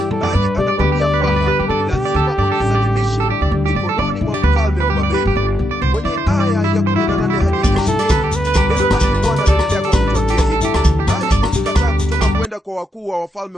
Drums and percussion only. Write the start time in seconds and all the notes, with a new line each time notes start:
0.11 mid tom
0.23 floor tom
7.64 kick, closed hi-hat, shekere
7.76 cross-stick, low agogo
7.86 closed hi-hat, shekere
7.99 closed hi-hat, shekere
8.09 kick, cross-stick, closed hi-hat, low agogo, shekere
8.32 closed hi-hat, shekere
8.44 closed hi-hat, shekere
8.54 kick, cross-stick, closed hi-hat, low agogo, shekere
8.77 closed hi-hat, shekere
8.91 cross-stick, closed hi-hat, low agogo
9.00 kick, closed hi-hat, shekere
9.23 cross-stick, closed hi-hat, low agogo, shekere
9.36 closed hi-hat
9.46 kick, closed hi-hat, shekere
9.59 cross-stick, low agogo
9.70 closed hi-hat, shekere
9.83 closed hi-hat
9.92 kick, cross-stick, closed hi-hat, low agogo, shekere
10.15 closed hi-hat, shekere
10.28 closed hi-hat, shekere
10.38 kick, cross-stick, closed hi-hat, low agogo, shekere
10.61 closed hi-hat, shekere
10.74 cross-stick, closed hi-hat, low agogo
10.84 kick, closed hi-hat, shekere
11.07 cross-stick, closed hi-hat, low agogo, shekere
11.21 closed hi-hat
11.31 kick, closed hi-hat, shekere
11.43 cross-stick, low agogo
11.53 closed hi-hat, shekere
11.66 closed hi-hat, shekere
11.76 kick, cross-stick, closed hi-hat, low agogo, shekere
11.99 closed hi-hat, shekere
12.11 closed hi-hat, shekere
12.21 kick, cross-stick, closed hi-hat, low agogo, shekere